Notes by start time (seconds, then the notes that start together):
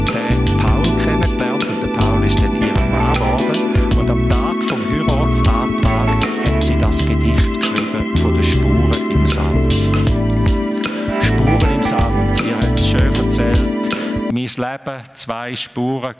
Already playing: A3 B3 C#4 D4 E4 A4 B4 A5 D6
0.07 cross-stick, closed hi-hat
0.29 B1 A3 B3 D4 E4 G4, closed hi-hat
0.45 G1, closed hi-hat
0.68 kick
0.83 A1 A3 B3 D4 E4 F#4, closed hi-hat
0.93 G4
1.23 kick, closed hi-hat
1.60 cross-stick, closed hi-hat
1.84 muted fingered electric bass stroke
1.99 G1 A3 B3 C#4 E4 G4, closed hi-hat
2.07 D4
2.37 kick, closed hi-hat
2.61 F#3 D4, muted fingered electric bass stroke
2.76 B1 G3 E4, kick, closed hi-hat
3.00 C#4 A4
3.14 B3 G4, cross-stick, closed hi-hat
3.37 A3 B3 D4 E4 F#4 B4, closed hi-hat
3.54 closed hi-hat
3.75 kick
3.90 B1 A3 B3 C#4 E4 E5 C#6, kick, closed hi-hat
3.95 F#4
4.30 kick, closed hi-hat
4.68 cross-stick, closed hi-hat
4.92 muted fingered electric bass stroke
5.06 B1 A3 B3 C#4 E4 G#4, closed hi-hat
5.45 kick, closed hi-hat
5.69 muted fingered electric bass stroke
5.83 A1 E4 C#5, kick, closed hi-hat
6.07 C#4 A4
6.22 A3 F#4, cross-stick, closed hi-hat
6.46 C#2 G#3 A3 B3 C#4 E4 A4, closed hi-hat
6.61 D2 G3 A3 C4 D4 E4 F#4 C6, closed hi-hat
6.70 G4
6.83 kick
6.99 D2, closed hi-hat
7.38 kick, closed hi-hat
7.63 cross-stick
7.76 cross-stick, closed hi-hat
7.99 muted fingered electric bass stroke
8.14 E2 A3 C4 D4 E4 F#4, closed hi-hat
8.24 G4
8.52 C2, closed hi-hat
8.76 D2
8.93 closed hi-hat
9.15 D2
9.30 cross-stick, closed hi-hat
9.53 C2 A3 C4 D4 E4 A4
9.69 G1, open hi-hat
9.94 cross-stick
10.07 A1 A3 B3 D4 E4 G4 D5 B5, kick, closed hi-hat
10.46 kick, closed hi-hat
10.84 cross-stick, closed hi-hat
11.07 G3 E4, muted fingered electric bass stroke
11.23 A1 A3 B3 D4 E4 F#4 A4, closed hi-hat
11.47 B3 G4
11.60 C#4 A4, kick, closed hi-hat
11.85 B3 G4, muted fingered electric bass stroke
11.99 G1, kick, closed hi-hat
12.38 cross-stick, closed hi-hat
12.60 B1 A3 B3 D4 E4 A4, closed hi-hat
12.77 G1, closed hi-hat
12.99 kick
13.14 A1 A3 B3 C#4 E4 G4, closed hi-hat
13.23 D4
13.54 kick, closed hi-hat
13.91 cross-stick, closed hi-hat
14.15 muted fingered electric bass stroke